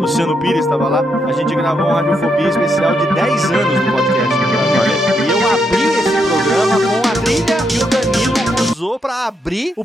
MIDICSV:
0, 0, Header, 1, 8, 480
1, 0, Start_track
1, 0, Key_signature, -2, "major"
1, 0, Tempo, 437956
1, 37, Time_signature, 4, 2, 24, 8
1, 9571, End_track
2, 0, Start_track
2, 0, Title_t, "Digital synth lead"
2, 0, Program_c, 0, 84
2, 35, Note_on_c, 0, 70, 98
2, 435, Note_off_c, 0, 70, 0
2, 514, Note_on_c, 0, 70, 93
2, 814, Note_off_c, 0, 70, 0
2, 874, Note_on_c, 0, 72, 99
2, 1860, Note_off_c, 0, 72, 0
2, 1953, Note_on_c, 0, 74, 95
2, 2354, Note_off_c, 0, 74, 0
2, 2436, Note_on_c, 0, 74, 94
2, 2735, Note_off_c, 0, 74, 0
2, 2795, Note_on_c, 0, 74, 99
2, 3780, Note_off_c, 0, 74, 0
2, 3878, Note_on_c, 0, 72, 99
2, 4276, Note_off_c, 0, 72, 0
2, 4355, Note_on_c, 0, 72, 94
2, 4655, Note_off_c, 0, 72, 0
2, 4717, Note_on_c, 0, 74, 97
2, 5701, Note_off_c, 0, 74, 0
2, 5798, Note_on_c, 0, 70, 101
2, 6196, Note_off_c, 0, 70, 0
2, 6278, Note_on_c, 0, 70, 92
2, 6577, Note_off_c, 0, 70, 0
2, 6639, Note_on_c, 0, 67, 101
2, 7622, Note_off_c, 0, 67, 0
2, 7717, Note_on_c, 0, 70, 96
2, 8116, Note_off_c, 0, 70, 0
2, 8194, Note_on_c, 0, 70, 90
2, 8495, Note_off_c, 0, 70, 0
2, 8557, Note_on_c, 0, 72, 98
2, 9541, Note_off_c, 0, 72, 0
2, 9571, End_track
3, 0, Start_track
3, 0, Title_t, "Supersaw synth"
3, 0, Program_c, 1, 81
3, 35, Note_on_c, 1, 70, 99
3, 435, Note_off_c, 1, 70, 0
3, 514, Note_on_c, 1, 70, 95
3, 815, Note_off_c, 1, 70, 0
3, 875, Note_on_c, 1, 72, 96
3, 1860, Note_off_c, 1, 72, 0
3, 1955, Note_on_c, 1, 74, 100
3, 2355, Note_off_c, 1, 74, 0
3, 2436, Note_on_c, 1, 74, 93
3, 2736, Note_off_c, 1, 74, 0
3, 2794, Note_on_c, 1, 74, 93
3, 3780, Note_off_c, 1, 74, 0
3, 3878, Note_on_c, 1, 72, 101
3, 4276, Note_off_c, 1, 72, 0
3, 4358, Note_on_c, 1, 72, 93
3, 4657, Note_off_c, 1, 72, 0
3, 4717, Note_on_c, 1, 74, 95
3, 5701, Note_off_c, 1, 74, 0
3, 5796, Note_on_c, 1, 70, 100
3, 6195, Note_off_c, 1, 70, 0
3, 6277, Note_on_c, 1, 70, 96
3, 6576, Note_off_c, 1, 70, 0
3, 6635, Note_on_c, 1, 67, 97
3, 7620, Note_off_c, 1, 67, 0
3, 7716, Note_on_c, 1, 70, 103
3, 8116, Note_off_c, 1, 70, 0
3, 8194, Note_on_c, 1, 70, 97
3, 8495, Note_off_c, 1, 70, 0
3, 8557, Note_on_c, 1, 72, 96
3, 9541, Note_off_c, 1, 72, 0
3, 9571, End_track
4, 0, Start_track
4, 0, Title_t, "String section"
4, 0, Program_c, 2, 48
4, 36, Note_on_c, 2, 50, 75
4, 36, Note_on_c, 2, 60, 67
4, 36, Note_on_c, 2, 65, 65
4, 37, Note_on_c, 2, 70, 79
4, 1937, Note_off_c, 2, 60, 0
4, 1956, Note_on_c, 2, 55, 67
4, 3838, Note_off_c, 2, 50, 0
4, 3838, Note_off_c, 2, 70, 0
4, 3877, Note_on_c, 2, 69, 83
4, 3878, Note_on_c, 2, 48, 75
4, 5753, Note_off_c, 2, 65, 0
4, 5778, Note_off_c, 2, 48, 0
4, 5778, Note_off_c, 2, 69, 0
4, 5795, Note_on_c, 2, 63, 70
4, 5795, Note_on_c, 2, 70, 82
4, 5796, Note_on_c, 2, 46, 76
4, 7672, Note_off_c, 2, 55, 0
4, 7697, Note_off_c, 2, 46, 0
4, 7697, Note_off_c, 2, 63, 0
4, 7697, Note_off_c, 2, 70, 0
4, 7716, Note_on_c, 2, 48, 76
4, 7716, Note_on_c, 2, 58, 72
4, 7716, Note_on_c, 2, 62, 68
4, 7716, Note_on_c, 2, 65, 82
4, 9571, Note_off_c, 2, 48, 0
4, 9571, Note_off_c, 2, 58, 0
4, 9571, Note_off_c, 2, 62, 0
4, 9571, Note_off_c, 2, 65, 0
4, 9571, End_track
5, 0, Start_track
5, 0, Title_t, "Acid bass"
5, 0, Program_c, 3, 38
5, 156, Note_on_c, 3, 58, 74
5, 197, Note_off_c, 3, 58, 0
5, 277, Note_on_c, 3, 60, 72
5, 317, Note_off_c, 3, 60, 0
5, 516, Note_on_c, 3, 58, 80
5, 556, Note_off_c, 3, 58, 0
5, 636, Note_on_c, 3, 60, 72
5, 677, Note_off_c, 3, 60, 0
5, 875, Note_on_c, 3, 58, 72
5, 916, Note_off_c, 3, 58, 0
5, 994, Note_on_c, 3, 60, 77
5, 1036, Note_off_c, 3, 60, 0
5, 1235, Note_on_c, 3, 58, 75
5, 1276, Note_off_c, 3, 58, 0
5, 1356, Note_on_c, 3, 60, 74
5, 1396, Note_off_c, 3, 60, 0
5, 1596, Note_on_c, 3, 58, 71
5, 1636, Note_off_c, 3, 58, 0
5, 1715, Note_on_c, 3, 60, 72
5, 1756, Note_off_c, 3, 60, 0
5, 1956, Note_on_c, 3, 55, 81
5, 1997, Note_off_c, 3, 55, 0
5, 2075, Note_on_c, 3, 58, 75
5, 2116, Note_off_c, 3, 58, 0
5, 2315, Note_on_c, 3, 55, 74
5, 2356, Note_off_c, 3, 55, 0
5, 2435, Note_on_c, 3, 58, 79
5, 2476, Note_off_c, 3, 58, 0
5, 2676, Note_on_c, 3, 55, 75
5, 2717, Note_off_c, 3, 55, 0
5, 2797, Note_on_c, 3, 58, 72
5, 2837, Note_off_c, 3, 58, 0
5, 3037, Note_on_c, 3, 55, 75
5, 3077, Note_off_c, 3, 55, 0
5, 3158, Note_on_c, 3, 58, 74
5, 3197, Note_off_c, 3, 58, 0
5, 3397, Note_on_c, 3, 55, 79
5, 3437, Note_off_c, 3, 55, 0
5, 3516, Note_on_c, 3, 58, 70
5, 3557, Note_off_c, 3, 58, 0
5, 3758, Note_on_c, 3, 55, 74
5, 3798, Note_off_c, 3, 55, 0
5, 3876, Note_on_c, 3, 57, 81
5, 3917, Note_off_c, 3, 57, 0
5, 4117, Note_on_c, 3, 55, 74
5, 4157, Note_off_c, 3, 55, 0
5, 4236, Note_on_c, 3, 57, 72
5, 4277, Note_off_c, 3, 57, 0
5, 4476, Note_on_c, 3, 55, 74
5, 4517, Note_off_c, 3, 55, 0
5, 4596, Note_on_c, 3, 57, 77
5, 4637, Note_off_c, 3, 57, 0
5, 4837, Note_on_c, 3, 55, 80
5, 4877, Note_off_c, 3, 55, 0
5, 4957, Note_on_c, 3, 57, 72
5, 4997, Note_off_c, 3, 57, 0
5, 5197, Note_on_c, 3, 55, 75
5, 5237, Note_off_c, 3, 55, 0
5, 5317, Note_on_c, 3, 57, 78
5, 5357, Note_off_c, 3, 57, 0
5, 5557, Note_on_c, 3, 55, 73
5, 5597, Note_off_c, 3, 55, 0
5, 5676, Note_on_c, 3, 57, 70
5, 5717, Note_off_c, 3, 57, 0
5, 5917, Note_on_c, 3, 55, 73
5, 5957, Note_off_c, 3, 55, 0
5, 6037, Note_on_c, 3, 58, 73
5, 6077, Note_off_c, 3, 58, 0
5, 6276, Note_on_c, 3, 55, 78
5, 6317, Note_off_c, 3, 55, 0
5, 6396, Note_on_c, 3, 58, 74
5, 6437, Note_off_c, 3, 58, 0
5, 6637, Note_on_c, 3, 55, 73
5, 6677, Note_off_c, 3, 55, 0
5, 6758, Note_on_c, 3, 58, 79
5, 6797, Note_off_c, 3, 58, 0
5, 6996, Note_on_c, 3, 55, 72
5, 7037, Note_off_c, 3, 55, 0
5, 7117, Note_on_c, 3, 58, 73
5, 7157, Note_off_c, 3, 58, 0
5, 7358, Note_on_c, 3, 55, 72
5, 7397, Note_off_c, 3, 55, 0
5, 7477, Note_on_c, 3, 58, 73
5, 7517, Note_off_c, 3, 58, 0
5, 7836, Note_on_c, 3, 58, 75
5, 7876, Note_off_c, 3, 58, 0
5, 7957, Note_on_c, 3, 60, 75
5, 7997, Note_off_c, 3, 60, 0
5, 8198, Note_on_c, 3, 58, 79
5, 8237, Note_off_c, 3, 58, 0
5, 8317, Note_on_c, 3, 60, 74
5, 8357, Note_off_c, 3, 60, 0
5, 8558, Note_on_c, 3, 58, 77
5, 8597, Note_off_c, 3, 58, 0
5, 8677, Note_on_c, 3, 60, 80
5, 8717, Note_off_c, 3, 60, 0
5, 8917, Note_on_c, 3, 58, 76
5, 8957, Note_off_c, 3, 58, 0
5, 9038, Note_on_c, 3, 60, 75
5, 9078, Note_off_c, 3, 60, 0
5, 9278, Note_on_c, 3, 58, 71
5, 9318, Note_off_c, 3, 58, 0
5, 9397, Note_on_c, 3, 60, 74
5, 9437, Note_off_c, 3, 60, 0
5, 9571, End_track
6, 0, Start_track
6, 0, Title_t, "Analog synth bass"
6, 0, Program_c, 4, 38
6, 7836, Note_on_c, 4, 34, 84
6, 7933, Note_off_c, 4, 34, 0
6, 7956, Note_on_c, 4, 34, 95
6, 8053, Note_off_c, 4, 34, 0
6, 8076, Note_on_c, 4, 34, 86
6, 8173, Note_off_c, 4, 34, 0
6, 8316, Note_on_c, 4, 34, 81
6, 8413, Note_off_c, 4, 34, 0
6, 8436, Note_on_c, 4, 34, 94
6, 8533, Note_off_c, 4, 34, 0
6, 8556, Note_on_c, 4, 34, 84
6, 8653, Note_off_c, 4, 34, 0
6, 8796, Note_on_c, 4, 34, 82
6, 8893, Note_off_c, 4, 34, 0
6, 8916, Note_on_c, 4, 34, 92
6, 9013, Note_off_c, 4, 34, 0
6, 9035, Note_on_c, 4, 34, 89
6, 9133, Note_off_c, 4, 34, 0
6, 9274, Note_on_c, 4, 34, 83
6, 9372, Note_off_c, 4, 34, 0
6, 9395, Note_on_c, 4, 46, 96
6, 9493, Note_off_c, 4, 46, 0
6, 9516, Note_on_c, 4, 46, 88
6, 9571, Note_off_c, 4, 46, 0
6, 9571, End_track
7, 0, Start_track
7, 0, Title_t, "Riser"
7, 0, Program_c, 5, 103
7, 7717, Note_on_c, 5, 60, 72
7, 9571, Note_off_c, 5, 60, 0
7, 9571, End_track
8, 0, Start_track
8, 0, Title_t, "Drums"
8, 7716, Note_on_c, 9, 38, 45
8, 7716, Note_on_c, 9, 42, 75
8, 7825, Note_off_c, 9, 38, 0
8, 7825, Note_off_c, 9, 42, 0
8, 7837, Note_on_c, 9, 42, 52
8, 7946, Note_off_c, 9, 42, 0
8, 7955, Note_on_c, 9, 46, 100
8, 8064, Note_off_c, 9, 46, 0
8, 8076, Note_on_c, 9, 42, 48
8, 8185, Note_off_c, 9, 42, 0
8, 8196, Note_on_c, 9, 38, 46
8, 8196, Note_on_c, 9, 42, 77
8, 8305, Note_off_c, 9, 38, 0
8, 8305, Note_off_c, 9, 42, 0
8, 8316, Note_on_c, 9, 42, 53
8, 8426, Note_off_c, 9, 42, 0
8, 8435, Note_on_c, 9, 46, 96
8, 8545, Note_off_c, 9, 46, 0
8, 8556, Note_on_c, 9, 42, 53
8, 8666, Note_off_c, 9, 42, 0
8, 8676, Note_on_c, 9, 38, 48
8, 8676, Note_on_c, 9, 42, 79
8, 8785, Note_off_c, 9, 38, 0
8, 8785, Note_off_c, 9, 42, 0
8, 8796, Note_on_c, 9, 42, 51
8, 8905, Note_off_c, 9, 42, 0
8, 8917, Note_on_c, 9, 46, 100
8, 9026, Note_off_c, 9, 46, 0
8, 9037, Note_on_c, 9, 42, 49
8, 9146, Note_off_c, 9, 42, 0
8, 9156, Note_on_c, 9, 38, 50
8, 9156, Note_on_c, 9, 42, 76
8, 9266, Note_off_c, 9, 38, 0
8, 9266, Note_off_c, 9, 42, 0
8, 9276, Note_on_c, 9, 42, 52
8, 9385, Note_off_c, 9, 42, 0
8, 9395, Note_on_c, 9, 46, 98
8, 9505, Note_off_c, 9, 46, 0
8, 9516, Note_on_c, 9, 42, 50
8, 9571, Note_off_c, 9, 42, 0
8, 9571, End_track
0, 0, End_of_file